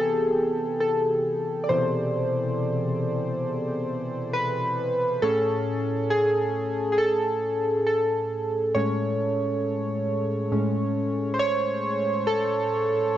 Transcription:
synth keys
Already playing: C3 E3 B3 G4 G#4 A4
0.81 A4
1.64 D5
1.69 B2 C3 E3 C5
4.33 B4
5.22 A2 C#4 G#4 A4
6.10 G#4
6.92 G#4
6.98 A4
7.87 A4
8.75 A2 G#3 C#4 C#5
10.52 A2 G#3 C#4
11.34 C5
11.39 C#5
12.27 A4

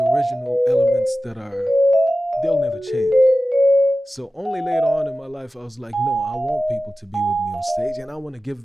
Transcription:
vibraphone
0.06 F5
0.33 D#5
0.46 B4
0.73 C#5
0.87 C5
1.52 B4
1.67 C#5
1.93 E5
2.07 F5
2.33 D#5
2.46 D5
2.73 F#4
2.87 A4
3.12 C5
3.26 B4
3.52 C#5
4.45 F#5
4.72 E5
4.86 D#5
5.93 G#5
6.33 F5
6.48 D#5
7.14 G#5
7.54 F5
7.68 D#5

